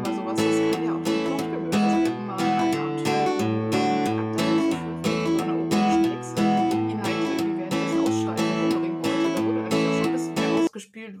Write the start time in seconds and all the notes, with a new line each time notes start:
0.05 A2
0.38 E3 A3 C#4 E4
0.73 E2
1.05 E3 A3 C#4 E4
1.26 C#4 E4
1.39 E2
1.72 E3 G#3 B3 E4
1.93 B3 E4
2.05 B2
2.38 E3 G#3 B3 E4
2.59 B3 E4
2.72 D3
3.05 D3 A3 D4 F#4
3.26 D4 F#4
3.39 A2
3.72 D3 A3 D4 F#4
4.06 A2
4.38 E3 A3 C#4 E4
4.58 C#4 E4
4.71 E2
5.04 E3 A3 C#4 E4
5.26 C#4 E4
5.39 E2
5.71 E3 G#3 B3 E4
5.92 B3 E4
6.04 B2
6.37 E3 G#3 B3 E4
6.57 B3 E4
6.71 A2
7.04 E3 A3 C#4 E4
7.25 C#4 E4
7.38 E2
7.71 E3 A3 C#4 E4
7.92 C#4 E4
8.06 A2
8.37 E3 A3 C#4 E4
8.71 E2
9.04 E3 A3 C#4 E4
9.24 C#4 E4
9.37 A2
9.71 E3 A3 C#4 E4
10.04 E2
10.36 E3 A3 C#4 E4
10.57 C#4 E4